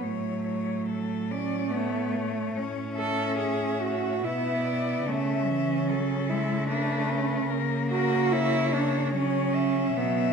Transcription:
cello
0.02 A2 F#3 A3 C#5
0.46 C#5
0.90 A4
1.31 C#4 D5
1.71 A3 B3 C#5
2.14 A3
2.55 A2 C#4 C#5
2.97 A4 E5
3.38 G#4
3.81 F#4
4.23 B2 B3 E4 E5
4.65 D5
5.07 C#3 A3 C#4 E5
5.48 E3
5.89 F#3 A4
6.29 G#3 E4
6.69 A3 D4 B4
7.10 C#4
7.49 C#3 A#3 A#4
7.89 F#4 A#4
8.32 E4 C#5
8.73 D4
9.14 F#3 C#4 C#5
9.55 E5
9.97 B2 F#3 B3

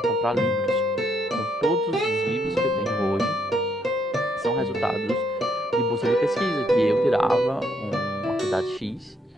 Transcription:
steel-string acoustic guitar
0.04 A#4
0.37 D3 C5
0.68 C5
0.98 A4
1.31 A3 D5
1.63 A#4
1.93 A4
2.27 D3
2.57 C5
2.86 D5
3.20 A3 D5
3.52 A#4
3.85 C5
4.13 D3 D5
4.45 A#4
4.75 A4
5.09 A3 C5
5.41 D5
5.73 A#4
6.02 G2 G3 D4 G4 B4
6.36 D5
6.69 B4
6.97 G3
7.30 B4
7.62 C#5
7.92 D3 D5
8.23 E4
8.39 F#4

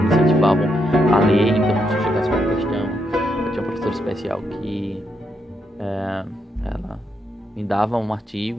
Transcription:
grand piano
Already playing: F#2 A3 C#4 E4 G#4
0.10 D#3 A3 C#4 F4 F#4
0.93 D#3 A3 C#4 F4 F#4
1.07 D#3 A3 C#4 F4 G#4
1.21 G#2 A3 C4 D#4 F#4
1.49 D#5
1.63 F#5
1.76 C5 D#5 G#5
1.90 A4 C5
2.04 F#4 A4 A5
2.17 D#4 F#4
2.31 B3 C#4 E4 G#4
3.13 B3 C#4 E4 B4
3.81 B3 C#4 E4 G4
3.89 G#4
4.50 B2 C#4 D4 F#4 A4
5.06 F#5 A5
5.20 D5 F#5
5.47 B4 D5
5.61 E3 B3 D4 F#4 G#4
6.16 G#5
6.30 E5

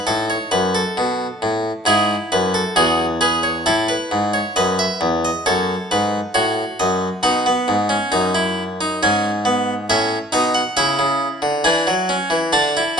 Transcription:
harpsichord
Already playing: D#4
0.07 A2 A4
0.30 C#5
0.51 F#2 B4
0.75 A4
0.97 B2
1.42 A2
1.85 G#2 E4 G#4
2.32 F#2 B4
2.54 A4
2.76 E2 F#4 G#4
3.21 G#4 B4
3.43 C#5
3.66 A2 E4 A4
3.89 B4
4.11 G#2
4.34 C#5
4.56 F#2 B4 D#5
4.79 E5
5.01 E2
5.25 D#5
5.46 F#2 A4 C#5
5.91 G#2 B4
6.34 A2 F#4 C#5
6.80 F#2 D#5
7.23 B2 D#4 F#5
7.46 B3
7.68 G#2
7.89 C#4
8.12 F#2 D#4
8.35 E4
8.81 D#4
9.03 G#2 C#4 G#5
9.45 B3
9.90 A2 C#4 E5
10.32 B2 D#4 D#5
10.54 F#5
10.77 C#3 E4 E5
10.99 C#3
11.42 D3
11.64 E3 D4 G#5
11.87 F#3
12.09 C#4
12.30 E3
12.53 D3 D4 A5
12.77 E4

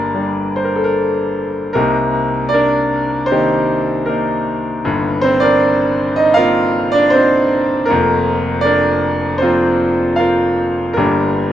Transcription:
grand piano
Already playing: G1 G2 A#3 D4 G4 A#4 D5
0.14 G3 A#3 D4
0.56 C5
0.65 A#4
0.76 A4
0.84 A#4
1.73 C2 C3 A#3 D#4 G4 A#4
2.49 D5
2.54 D4 A#4
3.26 C5
3.31 D#3 A#3 C4 D#4 G4
4.06 A#3 D#4 A#4
4.85 G1 G2
5.21 C4 C5
5.40 D4 A#4 D5
6.16 D#4 D#5
6.34 A#3 F4 A#4 F5
6.38 C4 D#4
6.92 D4 D5
7.10 C4 D#4 C5
7.86 A#3 F4 A#4
7.90 F1 F2
8.61 D4 A#4 D5
9.38 F4 C5
9.42 F3 A#3 C4
10.16 F4 A#4 F5
10.93 G1 G2 A#3 G4 A#4
10.98 D4

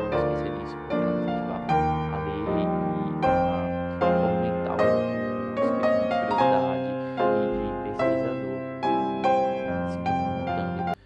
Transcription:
grand piano
Already playing: C#2 F3 C#4 D#4 G#4 C5 D#5
0.12 D2 F4 A#4 D5
0.90 F3 A#3 D4 D5
1.28 F5
1.69 D#2 A#4 G5
2.46 F3 G3 D#4
3.23 F2 C5 G5
4.01 F3 G#3 C4 G#4 C5 F5
4.79 A#2 C5 D#5
5.57 C#5
5.62 A#3 C4 C#4
5.83 D#5
6.11 F5
6.31 A#5
6.38 C3 C5 F5 G#5
7.17 G#3 C4 F4 G#4 C5 F5
7.99 C3 E4 C5 E5
8.83 G3 C4 E4 G#5
9.24 C5 G5
9.68 F2
10.06 C3 G5
10.47 F3 F5
10.79 G5
10.87 G#3 F5

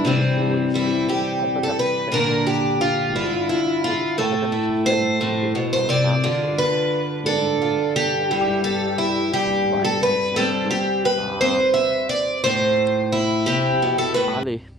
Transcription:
twelve-string acoustic guitar
0.05 C3 E3 G3 C4
0.74 G3 E4
1.08 G3 G4
1.63 A4
1.79 B4
2.12 A#2 D3 D4 A#4
2.47 G4
2.81 F4
3.16 D3 E4
3.49 E4
3.84 F4
4.18 A2 A4
4.52 E4
4.86 C5
5.21 A2
5.55 B2
5.73 C5
5.89 C3 D5
6.24 D3 F4
6.58 B4
7.26 D4 A4
7.62 F4
7.96 G4
8.31 G2 E4
8.64 A4
8.98 E4
9.33 G2 G4
9.85 A4
10.03 B4
10.36 G3 C4 A4
10.71 G4
11.05 B4
11.41 C4 C5
11.74 E5
12.09 D5
12.44 A2 C5
13.12 E4
13.46 C3 G4
13.82 B2
13.98 A4
14.14 A2 B4

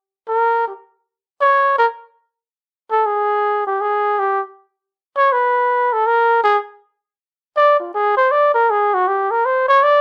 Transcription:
muted trumpet
0.28 A#4
0.67 G4
1.41 C#5
1.78 A#4
2.91 A4
3.06 G#4
3.67 G4
3.81 G#4
4.19 G4
5.17 C#5
5.32 B4
5.93 A4
6.07 A#4
6.44 G#4
7.57 D5
7.80 F4
7.94 G#4
8.17 C5
8.31 D5
8.54 A#4
8.70 G#4
8.94 F#4
9.08 G4
9.31 A#4
9.45 C5
9.68 C#5
9.83 D5

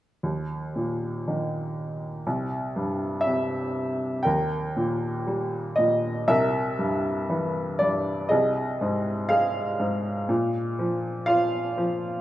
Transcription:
upright piano
0.23 D#2
0.76 A#2
1.28 D#3
2.27 C2
2.76 G2
3.21 E5
3.27 C3
4.23 D#2 A#4 G5
4.77 A#2
5.27 G3
5.76 A#2 D#5
6.28 C2 A#4 E5
6.79 G2
7.30 E3
7.79 G2 D5
8.29 C2 G#4 D#5
8.81 G#2
9.29 G#3 G#4 F5
9.80 G#2
10.29 A#2
10.79 F3
11.26 F4 F5
11.78 F3

